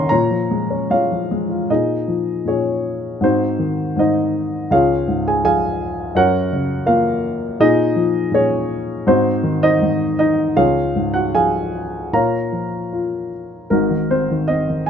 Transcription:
Already playing: F#2 C#3 D#3 A#3 C#4 A#4 F5 F#5 G#5 A#5 C6
0.09 A#2 C#5 A#5
0.31 F3
0.51 G#3
0.70 C#4
0.90 G#3 F4 C#5 F5
1.11 F3
1.31 G#3
1.49 F4
1.70 A#2 D#4 G#4 D#5
2.08 F3
2.45 A#2 C#4 G#4 C#5
3.21 G#2 C4 D#4 F#4 C5
3.59 D#3
3.96 G#2 D#4 C5 D#5
4.71 C#2 F4 G#4 C#5 F5
5.08 G#2
5.27 G#4 G#5
5.44 F3 G#4 F5 G#5
6.15 F#2 F#4 A#4 C#5 F#5
6.53 C#3
6.86 A#3 F4 A#4 F5
7.60 A#2 D#4 G#4 D#5
7.96 F3
8.32 A#2 C#4 G#4 C#5
9.07 G#2 C4 D#4 F#4 C5
9.43 D#3
9.63 D#4 C5 D#5
9.82 G#2
10.19 D#4 D#5
10.56 C#2 F4 G#4 C#5 F5
10.96 G#2
11.14 F#4 F#5
11.35 F3 G#4 F5 G#5
12.13 A#2 A#4 C#5 F5 A#5
12.52 F3
12.93 F4
13.70 G#1 G#2 D#4 F#4 A#4
13.91 D#3
14.11 C4 C5
14.31 D#3
14.48 C4 D#5
14.70 D#3
14.86 G#5

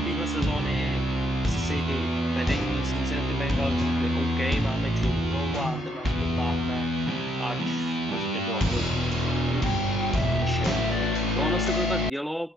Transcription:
Already playing: D2 D3 A3 D4
0.42 C2 C3 G3 C4, kick, crash
1.45 E2 E3 B3 E4, kick, crash
2.47 C2 C3 G3 C4, kick, snare, crash
3.49 E2 E3 B3 E4, kick, crash
3.77 snare
4.52 A1 A2 E3 A3, kick, crash
5.03 E2 E3 B3 E4, kick
5.54 muted fingered electric bass stroke, muted distorted electric guitar stroke, crash
6.05 E2 E3 B3 E4, kick
7.08 C3 G3 C4
7.60 E3 B3 E4
8.11 G3 D4 G4
8.61 E1 E2 B2 E3, kick, crash
9.12 crash
9.62 G1 G2 D3 G3 G5, kick, crash
10.13 E1 E2 B2 E3 E5, kick, snare, crash
10.41 G5
10.64 A1 A2 E3 A3 E5, snare, crash
10.91 D5
11.15 B4, crash
11.41 D5
11.66 E5, crash

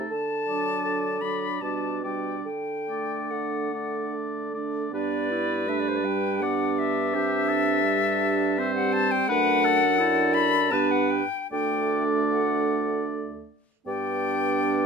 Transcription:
Already playing: A3 D#4 A4
0.10 D3 A5
0.48 F#3 D4 D5
0.85 D3
1.21 F#3 D4 D5 B5
1.61 B2 G3 D4 D5 A5
2.03 G3 D4 D5 G5
2.45 D3 G5
2.89 A3 D4 D5
3.30 D3 F#5
3.71 A3 D4 D5
4.13 D3
4.53 A3 D4 D5
4.92 G2 B3 D4 B4 D5
5.31 E4
5.66 A3 D4 E5
5.80 D5
5.88 C5
5.96 D5
6.03 G3 G5
6.42 B3 D5 F#5
6.79 E5
7.14 G2 C4 G4
7.49 A4
7.84 G3
8.58 C4 C5
8.75 F#5
8.93 A5
9.11 G5
9.28 F#2 A3 D4 B4 F#5
9.65 A4
9.98 D4 E4 A4
10.34 B5
10.71 G2 B3 D4 B4 A5
10.91 F#5
11.11 G5
11.51 D2 A3 D4 D5 G5
12.31 F#5
13.86 G2 B3 D4 D5 G5

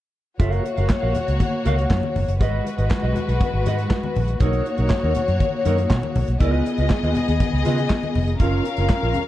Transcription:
0.39 F#1 A#3 F#4 A#4 C#5 F5, kick, closed hi-hat, muted conga, low conga
0.52 closed hi-hat
0.64 muted clean electric guitar stroke, closed hi-hat, muted conga
0.77 F#1 F#4 A#4 F5, closed hi-hat
0.89 muted clean electric guitar stroke, kick, snare, clap, muted conga
1.01 A#1 F#4 A#4 F5
1.14 muted clean electric guitar stroke, closed hi-hat, muted conga, high conga, low conga
1.27 C#2, muted clean electric guitar stroke, closed hi-hat
1.40 muted clean electric guitar stroke, kick, closed hi-hat, muted conga, high conga
1.53 muted clean electric guitar stroke
1.65 C#2 F#4 A#4 F5, closed hi-hat, high conga
1.78 muted clean electric guitar stroke, closed hi-hat
1.90 F#2, muted clean electric guitar stroke, kick, snare, clap, muted conga
2.03 muted clean electric guitar stroke, high conga
2.16 F#1, open hi-hat, high conga, low conga
2.28 F#1, muted clean electric guitar stroke, closed hi-hat
2.40 G#1 G#3 F#4 B4 D#5, kick, closed hi-hat, low conga
2.66 muted clean electric guitar stroke, closed hi-hat, muted conga
2.78 G#1 F#4 B4 D#5, closed hi-hat
2.90 muted clean electric guitar stroke, kick, snare, clap
3.02 B1 F#4 B4 D#5
3.15 muted clean electric guitar stroke, closed hi-hat, high conga, low conga
3.28 B1, muted clean electric guitar stroke, closed hi-hat
3.40 muted clean electric guitar stroke, kick, closed hi-hat, muted conga, high conga
3.53 G#1, muted clean electric guitar stroke
3.66 G#2 F#4 B4 D#5, closed hi-hat, muted conga, high conga
3.78 muted clean electric guitar stroke, closed hi-hat
3.90 muted clean electric guitar stroke, kick, snare, clap
4.03 muted clean electric guitar stroke, high conga
4.15 A#1, open hi-hat, muted conga, high conga, low conga
4.28 muted clean electric guitar stroke, closed hi-hat
4.40 B1 A#3 D#4 F#4 A#4 C#5, kick, closed hi-hat, low conga
4.53 closed hi-hat
4.65 muted clean electric guitar stroke, closed hi-hat, muted conga
4.78 B1 D#4 A#4 C#5, closed hi-hat
4.90 muted clean electric guitar stroke, kick, snare, clap
5.03 D#2 D#4 A#4 C#5
5.15 muted clean electric guitar stroke, closed hi-hat, muted conga, high conga, low conga
5.28 F#2, muted clean electric guitar stroke, closed hi-hat
5.40 muted clean electric guitar stroke, kick, closed hi-hat, muted conga, high conga
5.53 muted clean electric guitar stroke
5.65 F#2 D#4 A#4 C#5, closed hi-hat, muted conga, high conga
5.78 muted clean electric guitar stroke, closed hi-hat
5.90 B2, muted clean electric guitar stroke, kick, snare, clap, muted conga
6.03 muted clean electric guitar stroke, high conga
6.15 B1, open hi-hat, muted conga, high conga, low conga
6.28 B1, muted clean electric guitar stroke, closed hi-hat
6.40 C#2 B3 F4 G#4 B4 D#5, kick, closed hi-hat, low conga
6.66 muted clean electric guitar stroke, closed hi-hat, muted conga
6.78 C#2 F4 B4 D#5, closed hi-hat
6.90 kick, snare, clap, muted conga
7.02 D#2 F4 B4 D#5, closed hi-hat
7.15 muted clean electric guitar stroke, closed hi-hat, high conga, low conga
7.28 D#2, muted clean electric guitar stroke, closed hi-hat
7.40 muted clean electric guitar stroke, kick, closed hi-hat, muted conga, high conga
7.53 C#2, muted clean electric guitar stroke
7.65 C#3 F4 B4 D#5, closed hi-hat, muted conga, high conga
7.78 muted clean electric guitar stroke, closed hi-hat
7.90 muted clean electric guitar stroke, kick, snare, clap, muted conga
8.03 muted clean electric guitar stroke, closed hi-hat, high conga
8.15 F1, open hi-hat, high conga, low conga
8.27 muted clean electric guitar stroke, closed hi-hat
8.40 F#1 C#4 F4 A#4 F5, kick, closed hi-hat, muted conga, low conga
8.65 muted clean electric guitar stroke, closed hi-hat, muted conga
8.77 F#1 C#4 F4 A#4, closed hi-hat
8.89 muted clean electric guitar stroke, kick, snare, clap
9.02 A#1 C#4 F4 A#4
9.14 muted clean electric guitar stroke, closed hi-hat, high conga, low conga

